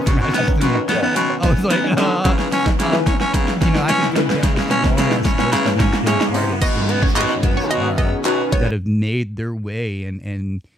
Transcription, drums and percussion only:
0.07 kick loud
0.07 snare medium
0.07 closed hi-hat medium
0.34 snare medium
0.34 closed hi-hat medium
0.48 kick medium
0.61 snare medium
0.61 closed hi-hat medium
0.89 snare loud
0.89 closed hi-hat medium
1.16 snare medium
1.16 closed hi-hat loud
1.43 kick medium
1.43 snare loud
1.43 closed hi-hat medium
1.70 snare loud
1.70 closed hi-hat loud
1.98 snare loud
1.98 closed hi-hat medium
2.25 kick loud
2.25 snare loud
2.25 closed hi-hat medium
2.39 snare loud
2.52 snare loud
2.52 closed hi-hat medium
2.66 kick medium
2.66 snare loud
2.80 snare loud
2.80 closed hi-hat medium
2.93 snare loud
3.07 kick medium
3.07 snare loud
3.07 closed hi-hat medium
3.20 snare loud
3.34 kick medium
3.34 snare loud
3.34 closed hi-hat loud
3.48 snare loud
3.62 kick medium
3.62 snare loud
3.62 closed hi-hat medium
3.75 snare loud
3.89 snare loud
3.89 closed hi-hat loud
4.03 snare loud
4.16 snare loud
4.16 closed hi-hat medium
4.30 snare loud
4.43 kick loud
4.43 snare loud
4.43 closed hi-hat loud
4.57 snare loud
4.71 snare loud
4.71 closed hi-hat medium
4.84 kick loud
4.84 snare loud
4.98 snare loud
4.98 closed hi-hat medium
5.12 snare loud
5.25 kick medium
5.25 snare loud
5.25 closed hi-hat medium
5.39 snare loud
5.53 snare loud
5.53 closed hi-hat loud
5.66 snare loud
5.80 kick medium
5.80 snare loud
5.80 closed hi-hat medium
5.93 snare loud
6.07 snare loud
6.07 closed hi-hat loud
6.21 snare loud
6.34 open hi-hat medium
6.62 kick loud
6.62 closed hi-hat loud
6.62 crash loud
6.89 closed hi-hat medium
7.03 kick loud
7.16 clap loud
7.16 closed hi-hat medium
7.43 kick medium
7.43 closed hi-hat medium
7.71 closed hi-hat loud
7.98 kick medium
7.98 closed hi-hat medium
8.25 clap loud
8.25 closed hi-hat loud
8.52 kick loud
8.52 closed hi-hat medium

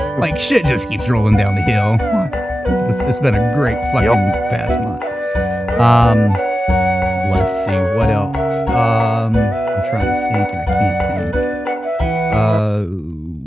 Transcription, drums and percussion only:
0.30 bombo low medium
0.65 bombo low medium
0.98 bombo low soft
1.15 bombo low soft
1.32 bombo low medium
1.66 bombo low soft
2.00 bombo low medium
2.33 bombo rim medium
2.33 bombo low medium
2.50 bombo low medium
2.66 bombo low medium
3.00 bombo rim medium
3.00 bombo low medium
3.33 bombo low medium
3.67 bombo rim medium
3.67 bombo low medium
3.83 bombo low soft
4.01 bombo low medium
4.34 bombo rim soft
4.34 bombo low soft
4.68 bombo low medium
5.02 bombo rim medium
5.35 bombo low medium
5.68 bombo rim soft
5.68 bombo low medium
6.01 bombo low medium
6.35 bombo rim medium
6.68 bombo low medium
7.02 bombo rim soft
7.02 bombo low medium
7.35 bombo low medium
7.69 bombo rim soft
8.02 bombo low medium
8.35 bombo rim soft
8.35 bombo low medium
8.67 bombo low medium
9.00 bombo rim soft
9.34 bombo low medium
9.68 bombo rim soft
10.00 bombo low medium
10.34 bombo rim soft
10.67 bombo low medium
11.00 bombo rim medium
11.00 bombo low medium
11.34 bombo low medium
11.67 bombo rim medium
12.00 bombo low medium
12.33 bombo rim medium
12.33 bombo low medium

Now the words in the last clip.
like shit just keeps rolling down the hill. It's, it's been a great fucking past month. Um, let's see what else. Um, I'm trying to think and I can't think. Uh,